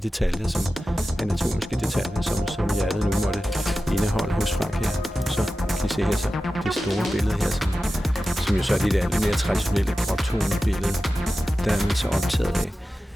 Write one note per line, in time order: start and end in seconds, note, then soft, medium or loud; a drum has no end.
0.33 0.37 F3 medium
0.33 6.33 F4 medium
0.33 kick loud
0.33 closed hi-hat medium
0.44 0.50 F1 medium
0.44 0.50 F3 medium
0.44 closed hi-hat soft
0.55 0.61 F1 loud
0.55 0.61 F3 loud
0.55 open hi-hat loud
0.66 0.72 F1 medium
0.66 closed hi-hat medium
0.76 0.82 D#3 medium
0.76 kick loud
0.76 closed hi-hat medium
0.87 0.93 D#1 medium
0.87 0.96 F3 loud
0.87 6.33 C5 medium
0.94 4.28 F5 medium
0.98 1.04 D#1 loud
0.98 1.01 A3 medium
0.98 open hi-hat loud
1.08 1.14 D#1 medium
1.08 closed hi-hat medium
1.19 1.25 D#3 medium
1.19 kick loud
1.19 closed hi-hat medium
1.30 1.36 F1 medium
1.30 1.36 F3 medium
1.30 closed hi-hat soft
1.41 1.47 F1 loud
1.41 1.47 F3 loud
1.41 open hi-hat loud
1.51 1.57 F1 medium
1.51 closed hi-hat medium
1.62 kick loud
1.62 closed hi-hat medium
1.73 1.79 C2 medium
1.73 closed hi-hat soft
1.83 1.89 C2 loud
1.83 1.90 D#3 medium
1.83 open hi-hat loud
1.94 2.00 C2 medium
1.94 2.00 F3 medium
1.94 open hi-hat medium
2.05 2.09 F3 medium
2.05 kick loud
2.05 closed hi-hat medium
2.16 2.22 F1 medium
2.16 2.22 F3 medium
2.16 closed hi-hat soft
2.26 2.32 F1 loud
2.26 2.32 F3 loud
2.26 open hi-hat loud
2.37 2.43 F1 medium
2.37 closed hi-hat medium
2.48 2.54 D#3 medium
2.48 kick loud
2.48 closed hi-hat medium
2.58 2.64 A1 medium
2.58 2.68 F3 loud
2.69 2.75 A1 loud
2.69 2.73 A3 medium
2.69 open hi-hat loud
2.80 2.86 A1 medium
2.80 closed hi-hat medium
2.91 2.97 D#3 medium
2.91 kick loud
2.91 closed hi-hat medium
3.01 3.07 A#1 medium
3.01 3.07 F3 medium
3.01 closed hi-hat soft
3.12 3.18 A#1 loud
3.12 3.18 F3 loud
3.12 open hi-hat loud
3.23 3.29 A#1 medium
3.23 closed hi-hat medium
3.33 kick loud
3.33 closed hi-hat medium
3.44 3.50 A1 medium
3.44 closed hi-hat soft
3.55 3.61 A1 loud
3.55 3.61 D#3 medium
3.55 open hi-hat loud
3.66 3.72 A1 medium
3.66 3.72 F3 medium
3.66 closed hi-hat medium
3.76 3.80 F3 medium
3.76 kick loud
3.76 closed hi-hat medium
3.76 cabasa medium
3.87 3.93 F1 medium
3.87 3.93 F3 medium
3.87 closed hi-hat soft
3.87 cabasa soft
3.97 4.04 F1 loud
3.97 4.04 F3 loud
3.97 open hi-hat loud
3.97 cabasa loud
4.08 4.14 F1 medium
4.08 closed hi-hat soft
4.08 cabasa soft
4.15 4.25 D#3 medium
4.15 6.33 D#5 medium
4.15 kick loud
4.15 closed hi-hat medium
4.15 cabasa soft
4.30 4.36 D#1 medium
4.30 4.39 F3 loud
4.41 4.47 D#1 loud
4.41 4.44 A3 medium
4.41 open hi-hat loud
4.41 cabasa medium
4.51 4.57 D#1 medium
4.51 closed hi-hat soft
4.51 cabasa soft
4.62 4.68 D#3 medium
4.62 kick loud
4.62 closed hi-hat medium
4.62 cabasa medium
4.73 4.79 F1 medium
4.73 4.79 F3 medium
4.73 closed hi-hat soft
4.83 4.89 F1 loud
4.83 4.90 F3 loud
4.83 open hi-hat loud
4.83 cabasa medium
4.94 5.00 F1 medium
4.94 closed hi-hat medium
4.94 cabasa soft
5.04 kick loud
5.04 closed hi-hat medium
5.04 cabasa medium
5.16 5.22 C2 medium
5.16 closed hi-hat soft
5.26 5.32 C2 loud
5.26 5.32 D#3 medium
5.26 open hi-hat loud
5.26 cabasa medium
5.37 5.43 C2 medium
5.37 5.43 F3 medium
5.37 open hi-hat medium
5.37 cabasa soft
5.48 5.51 F3 medium
5.48 kick loud
5.48 closed hi-hat medium
5.48 cabasa medium
5.58 5.64 F1 medium
5.58 5.65 F3 medium
5.58 closed hi-hat soft
5.58 cabasa soft
5.69 5.75 F1 loud
5.69 5.75 F3 loud
5.69 open hi-hat loud
5.69 cabasa loud
5.80 5.86 F1 medium
5.80 closed hi-hat medium
5.80 cabasa soft
5.90 5.97 D#3 medium
5.90 kick loud
5.90 closed hi-hat medium
5.90 cabasa soft
6.01 6.07 A1 medium
6.01 6.11 F3 loud
6.12 6.18 A1 loud
6.12 6.16 A3 medium
6.12 open hi-hat loud
6.12 cabasa medium
6.22 6.29 A1 medium
6.22 closed hi-hat medium
6.22 cabasa soft
6.33 6.40 D#3 medium
6.44 6.50 F3 medium
6.55 6.61 F3 medium
6.66 6.72 F#4 medium
6.76 snare medium
6.91 snare medium
6.98 7.10 F#3 medium
7.05 7.12 A3 medium
7.05 snare medium
7.19 7.23 F3 medium
7.19 kick loud
7.19 closed hi-hat medium
7.19 cabasa medium
7.30 7.36 F1 medium
7.30 7.36 F3 medium
7.30 closed hi-hat soft
7.30 cabasa soft
7.41 7.47 F1 loud
7.41 7.47 F3 loud
7.41 open hi-hat loud
7.51 7.57 F1 loud
7.51 cross-stick soft
7.51 closed hi-hat medium
7.51 cabasa medium
7.62 7.68 D#3 medium
7.62 kick loud
7.62 clap loud
7.62 closed hi-hat medium
7.62 cabasa medium
7.72 7.79 D#1 medium
7.72 7.82 F3 loud
7.72 closed hi-hat soft
7.72 cabasa soft
7.83 7.89 D#1 loud
7.83 7.87 A3 medium
7.83 open hi-hat loud
7.94 8.00 D#1 medium
7.94 closed hi-hat medium
7.94 cabasa medium
8.05 8.11 D#3 medium
8.05 kick loud
8.05 closed hi-hat medium
8.05 cabasa medium
8.16 8.22 F1 medium
8.16 8.22 F3 medium
8.16 cross-stick medium
8.16 closed hi-hat soft
8.16 cabasa soft
8.26 8.32 F1 loud
8.26 8.32 F3 loud
8.26 open hi-hat loud
8.32 12.64 F5 medium
8.37 8.43 F1 medium
8.37 clap soft
8.37 closed hi-hat medium
8.37 cabasa medium
8.47 kick loud
8.47 clap loud
8.47 closed hi-hat medium
8.47 cabasa medium
8.58 8.64 C2 medium
8.58 cabasa soft
8.69 8.75 C2 loud
8.69 8.75 D#3 medium
8.69 cross-stick soft
8.69 open hi-hat loud
8.80 8.86 C2 medium
8.80 8.86 F3 medium
8.80 closed hi-hat medium
8.80 cabasa medium
8.91 8.94 F3 medium
8.91 kick loud
8.91 closed hi-hat medium
8.91 cabasa medium
9.01 9.07 F1 medium
9.01 9.07 F3 medium
9.01 closed hi-hat soft
9.01 cabasa soft
9.12 9.18 F1 loud
9.12 9.18 F3 loud
9.12 open hi-hat loud
9.23 9.29 F1 medium
9.23 clap soft
9.23 closed hi-hat medium
9.23 cabasa medium
9.33 9.40 D#3 medium
9.33 kick loud
9.33 cross-stick medium
9.33 clap loud
9.33 closed hi-hat medium
9.33 cabasa medium
9.44 9.50 A1 medium
9.44 9.53 F3 loud
9.44 closed hi-hat soft
9.44 cabasa soft
9.55 9.61 A1 loud
9.55 9.59 A3 medium
9.55 open hi-hat loud
9.65 9.72 A1 medium
9.65 closed hi-hat medium
9.65 cabasa medium
9.76 9.82 D#3 medium
9.76 kick loud
9.76 closed hi-hat medium
9.76 cabasa medium
9.87 9.93 A#1 medium
9.87 9.93 F3 medium
9.87 cross-stick soft
9.87 closed hi-hat soft
9.87 cabasa soft
9.98 10.04 A#1 loud
9.98 10.04 F3 loud
9.98 open hi-hat loud
10.08 10.14 A#1 medium
10.08 closed hi-hat medium
10.08 cabasa medium
10.19 kick loud
10.19 clap loud
10.19 closed hi-hat medium
10.19 cabasa medium
10.30 10.36 A1 medium
10.30 cabasa soft
10.41 10.47 A1 loud
10.41 10.47 D#3 medium
10.41 open hi-hat loud
10.51 10.57 A1 medium
10.51 10.57 F3 medium
10.51 cross-stick medium
10.51 closed hi-hat medium
10.51 cabasa medium
10.62 10.66 F3 medium
10.62 kick loud
10.62 closed hi-hat medium
10.62 cabasa medium
10.73 10.79 F1 medium
10.73 10.79 F3 medium
10.73 closed hi-hat soft
10.73 cabasa soft
10.83 10.89 F1 medium
10.83 10.90 F3 loud
10.83 open hi-hat loud
10.94 11.00 F1 medium
10.94 closed hi-hat medium
10.94 cabasa medium
11.05 11.11 D#3 medium
11.05 kick loud
11.05 cross-stick soft
11.05 clap loud
11.05 closed hi-hat medium
11.05 cabasa medium
11.15 11.21 D#1 medium
11.15 11.25 F3 loud
11.15 closed hi-hat soft
11.15 cabasa soft
11.26 11.32 D#1 loud
11.26 11.30 A3 medium
11.26 open hi-hat loud
11.37 11.43 D#1 medium
11.37 closed hi-hat medium
11.37 cabasa medium
11.47 11.54 D#3 medium
11.47 kick loud
11.47 closed hi-hat medium
11.47 cabasa medium
11.58 11.64 F1 medium
11.58 11.65 F3 medium
11.58 closed hi-hat soft
11.58 cabasa soft
11.69 11.75 F1 loud
11.69 11.75 F3 loud
11.69 cross-stick medium
11.69 open hi-hat loud
11.80 11.86 F1 medium
11.80 clap soft
11.80 closed hi-hat medium
11.80 cabasa medium
11.91 kick loud
11.91 clap loud
11.91 closed hi-hat medium
11.91 cabasa medium
12.01 12.07 C2 medium
12.01 cabasa soft
12.12 12.18 C2 loud
12.12 12.18 D#3 medium
12.12 open hi-hat loud
12.23 12.29 C2 medium
12.23 12.29 F3 medium
12.23 cross-stick soft
12.23 closed hi-hat medium
12.23 cabasa medium
12.33 12.37 F3 medium
12.33 kick loud
12.33 closed hi-hat medium
12.33 cabasa medium
12.44 12.50 F1 medium
12.44 12.50 F3 medium
12.44 closed hi-hat soft
12.44 cabasa soft
12.55 12.61 F1 loud
12.55 12.61 F3 medium
12.55 open hi-hat loud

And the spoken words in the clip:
detaljer, som anatomiske detaljer, som, som hjertet nu måtte indeholde hos Frank her. Og så kan I se her så det store billede her, som, som jo så er det der lidt mere traditionelle gråtone billede, der er man så optaget af,